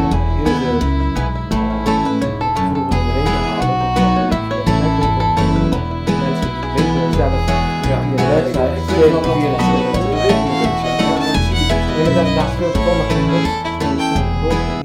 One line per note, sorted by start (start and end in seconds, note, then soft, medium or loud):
0.00 0.10 E4 medium
0.00 0.30 E4 medium
0.00 0.14 F#4 medium
0.00 0.11 A4 medium
0.00 0.12 C#5 loud
0.11 0.37 E1 medium
0.11 0.78 E2 medium
0.11 1.51 E4 loud
0.11 0.62 G#4 medium
0.30 0.46 E4 medium
0.45 0.76 D#2 medium
0.45 0.80 G#3 medium
0.45 0.55 B3 medium
0.45 0.80 B3 medium
0.45 0.56 E4 medium
0.45 0.65 E4 medium
0.45 0.80 E4 loud
0.45 0.56 B4 medium
0.45 0.56 G#5 medium
0.65 1.00 E4 medium
0.81 1.11 C#2 medium
0.81 1.15 F#2 medium
0.81 1.31 B3 medium
1.00 1.17 E4 medium
1.15 1.46 B1 medium
1.15 1.50 G#2 medium
1.15 1.26 B3 medium
1.15 1.26 E4 medium
1.15 1.35 E4 medium
1.15 1.26 B4 medium
1.15 1.26 G#5 medium
1.35 2.06 E4 medium
1.51 2.02 A1 loud
1.51 2.18 A2 loud
1.51 2.01 A3 medium
1.51 2.72 E4 loud
1.70 2.18 C#4 medium
1.86 2.04 E3 medium
1.86 1.96 A3 medium
1.86 2.05 A3 medium
1.86 2.05 C#4 loud
1.86 1.96 E4 medium
1.86 2.04 E4 medium
1.86 2.07 A4 medium
1.86 1.96 C#5 medium
1.86 1.96 A5 medium
2.05 2.21 C#4 soft
2.05 2.21 E4 medium
2.05 2.21 B4 loud
2.21 2.72 E1 medium
2.21 2.55 G#2 medium
2.21 2.41 C#5 loud
2.41 2.73 A4 medium
2.55 2.90 F#2 medium
2.55 2.66 A3 medium
2.55 2.91 C#4 medium
2.55 2.66 E4 loud
2.55 2.66 C#5 medium
2.55 2.66 A5 medium
2.75 2.91 A4 medium
2.90 3.42 E1 loud
2.90 3.59 E2 medium
2.90 3.24 B3 medium
2.90 3.61 G#4 loud
3.10 3.44 E4 soft
3.25 3.60 E3 medium
3.25 3.60 G#3 medium
3.25 3.36 B3 medium
3.25 3.61 B3 medium
3.25 3.60 B3 medium
3.25 3.36 E4 medium
3.25 3.61 E4 medium
3.25 3.36 B4 medium
3.25 3.36 G#5 medium
3.45 3.61 E4 medium
3.60 4.12 B1 medium
3.60 4.29 B2 medium
3.60 4.33 F#4 loud
3.60 3.95 F#4 medium
3.81 4.29 D#4 medium
3.96 4.30 F#3 loud
3.96 4.06 B3 medium
3.96 4.30 B3 loud
3.96 4.31 D#4 loud
3.96 4.06 F#4 medium
3.96 4.31 F#4 medium
3.96 4.16 B4 medium
3.96 4.06 D#5 medium
3.96 4.07 B5 medium
4.16 4.31 C#5 medium
4.31 4.57 A1 medium
4.31 4.99 A2 loud
4.31 5.72 E4 loud
4.31 4.51 E5 loud
4.51 4.84 C#5 loud
4.66 4.97 A1 medium
4.66 5.00 E3 loud
4.66 4.76 A3 medium
4.66 5.01 A3 medium
4.66 5.01 C#4 medium
4.66 4.77 E4 medium
4.66 5.91 E4 medium
4.66 5.01 E4 medium
4.66 4.77 C#5 medium
4.66 4.77 A5 medium
4.86 5.00 A4 medium
5.01 5.32 G#1 medium
5.01 5.69 E2 medium
5.01 5.19 A4 medium
5.20 5.57 A4 loud
5.36 5.67 F#1 medium
5.36 5.71 E3 medium
5.36 5.47 A3 medium
5.36 5.71 A3 medium
5.36 5.56 C#4 medium
5.36 5.71 C#4 medium
5.36 5.47 E4 medium
5.36 5.71 E4 loud
5.36 5.47 C#5 medium
5.36 5.47 A5 medium
5.56 5.91 B4 medium
5.72 6.23 E1 medium
5.72 6.39 E2 loud
5.72 7.12 B3 medium
5.72 7.15 E4 loud
5.91 6.07 E4 soft
6.06 6.41 E3 medium
6.06 6.41 G#3 medium
6.06 6.17 B3 medium
6.06 6.41 B3 medium
6.06 6.17 E4 medium
6.06 6.26 E4 medium
6.06 6.41 E4 loud
6.06 6.17 B4 loud
6.06 6.17 G#5 medium
6.27 6.42 E4 medium
6.42 6.93 B1 medium
6.42 7.10 B2 medium
6.42 6.96 E4 medium
6.63 6.77 G#4 loud
6.77 7.11 E3 medium
6.77 7.11 G#3 loud
6.77 6.87 B3 medium
6.77 7.12 B3 loud
6.77 6.87 E4 medium
6.77 7.12 E4 medium
6.77 7.13 G#4 medium
6.77 6.88 B4 loud
6.77 6.88 G#5 medium
6.97 7.32 E4 medium
7.13 7.64 E1 medium
7.13 7.80 E2 loud
7.13 8.38 G#4 loud
7.13 7.32 B4 medium
7.32 7.66 E4 soft
7.48 7.81 E3 medium
7.48 7.81 G#3 medium
7.48 7.58 B3 medium
7.48 7.82 B3 loud
7.48 7.58 F#4 medium
7.48 7.82 F#4 medium
7.48 7.67 C#5 medium
7.48 7.58 E5 medium
7.48 7.58 G#5 medium
7.67 8.02 E4 medium
7.83 8.35 B1 medium
7.83 8.50 B2 medium
7.83 8.19 B4 medium
8.03 8.18 E4 medium
8.17 8.36 E3 medium
8.17 8.37 G#3 medium
8.17 8.28 B3 medium
8.17 8.37 B3 loud
8.17 8.36 E4 medium
8.17 8.28 F#4 loud
8.17 8.36 F#4 loud
8.17 8.28 E5 medium
8.17 8.28 G#5 loud
8.37 8.53 B3 soft
8.37 8.53 E4 medium
8.37 8.53 F#4 medium
8.54 9.21 E2 medium
8.54 9.05 E2 medium
8.54 9.26 E4 medium
8.54 8.88 E4 medium
8.73 9.07 B3 soft
8.88 9.07 E3 loud
8.88 9.07 G#3 medium
8.88 8.98 B3 medium
8.88 9.07 B3 medium
8.88 8.98 E4 medium
8.88 9.24 E4 medium
8.88 9.07 E4 medium
8.88 8.98 B4 medium
8.88 8.98 G#5 medium
9.08 9.24 B3 medium
9.08 9.24 B3 soft
9.08 9.23 E4 medium
9.23 9.74 B1 medium
9.23 9.91 B2 medium
9.23 9.74 D#4 medium
9.23 9.93 F#4 loud
9.23 9.41 B4 medium
9.43 9.77 B3 medium
9.43 9.61 D#4 soft
9.58 9.93 F#3 medium
9.58 9.68 B3 loud
9.58 9.93 B3 medium
9.58 9.93 D#4 medium
9.58 9.68 F#4 medium
9.58 9.80 F#4 medium
9.58 9.93 F#4 loud
9.58 9.94 A4 medium
9.58 9.69 D#5 medium
9.58 9.69 B5 loud
9.78 9.94 B3 medium
9.78 9.97 B4 medium
9.93 10.45 A1 medium
9.93 10.61 A2 medium
9.93 10.48 E4 medium
9.93 11.24 F#4 loud
9.93 10.13 C#5 medium
10.13 10.61 C#4 soft
10.13 10.31 D#5 loud
10.28 10.63 E3 medium
10.28 10.38 A3 medium
10.28 10.63 A3 loud
10.28 10.63 C#4 medium
10.28 10.39 E4 medium
10.28 10.63 E4 loud
10.28 10.80 A4 medium
10.28 10.39 C#5 medium
10.28 10.48 E5 medium
10.28 10.39 A5 medium
10.48 10.83 E4 medium
10.48 10.66 F5 loud
10.64 11.15 E1 medium
10.64 11.31 E2 medium
10.64 12.04 E3 medium
10.64 10.83 E5 loud
10.84 11.35 E4 medium
10.84 11.01 D#5 medium
10.99 11.33 E3 medium
10.99 11.09 A3 medium
10.99 11.33 A3 medium
10.99 11.33 C#4 medium
10.99 11.09 E4 medium
10.99 11.33 E4 medium
10.99 11.35 A4 medium
10.99 11.09 C#5 medium
10.99 11.18 F#5 medium
10.99 11.09 A5 medium
11.19 11.34 C#4 medium
11.19 11.36 A5 loud
11.28 11.36 D#4 medium
11.34 11.86 E1 loud
11.34 12.02 E2 loud
11.34 12.75 E4 loud
11.34 11.70 E4 medium
11.34 11.53 G#5 loud
11.53 11.88 B3 medium
11.53 11.71 F#5 loud
11.70 12.03 E3 medium
11.70 12.04 G#3 medium
11.70 11.79 B3 medium
11.70 12.04 B3 loud
11.70 12.04 E4 medium
11.70 11.80 E4 medium
11.70 12.04 E4 medium
11.70 11.80 B4 medium
11.70 11.91 E5 medium
11.70 11.80 G#5 loud
11.89 12.23 B3 medium
11.89 12.07 D#5 medium
12.05 12.56 B1 medium
12.05 12.39 F#2 medium
12.05 12.39 E4 medium
12.05 12.24 E5 loud
12.24 12.72 B3 medium
12.24 12.42 D#5 medium
12.39 12.74 G#2 medium
12.39 12.49 B3 medium
12.39 12.50 E4 medium
12.39 12.58 E4 medium
12.39 12.50 B4 medium
12.39 12.58 C#5 medium
12.39 12.50 G#5 loud
12.59 13.80 E4 medium
12.59 12.75 C5 medium
12.74 13.26 A1 loud
12.74 13.42 A2 loud
12.74 13.09 A3 medium
12.74 13.96 E4 loud
12.74 13.11 C#5 loud
12.94 13.28 C#4 medium
13.09 13.44 E3 medium
13.09 13.20 A3 medium
13.09 13.61 A3 medium
13.09 13.44 A3 medium
13.09 13.44 C#4 medium
13.09 13.20 E4 medium
13.09 13.45 E4 medium
13.09 13.29 B4 medium
13.09 13.20 C#5 medium
13.09 13.20 A5 medium
13.29 13.77 C#4 medium
13.29 13.46 G#4 medium
13.45 13.96 E2 medium
13.45 14.12 E2 medium
13.45 13.63 A4 loud
13.45 13.96 A4 medium
13.64 14.13 A3 medium
13.64 13.74 E4 medium
13.80 14.14 E3 medium
13.80 13.90 A3 medium
13.80 14.14 A3 medium
13.80 14.15 C#4 medium
13.80 13.90 E4 medium
13.80 14.14 E4 medium
13.80 14.15 E4 medium
13.80 13.90 C#5 medium
13.80 13.91 A5 loud
13.99 14.16 A4 medium
13.99 14.14 G5 loud
14.15 14.66 E1 medium
14.15 14.82 E2 medium
14.15 14.49 E4 medium
14.15 14.82 G#4 loud
14.50 14.82 E3 medium
14.50 14.82 G#3 medium
14.50 14.60 B3 medium
14.50 14.82 B3 medium
14.50 14.60 E4 medium
14.50 14.69 E4 medium
14.50 14.82 E4 loud
14.50 14.61 B4 medium
14.50 14.61 G#5 loud
14.70 14.82 E4 medium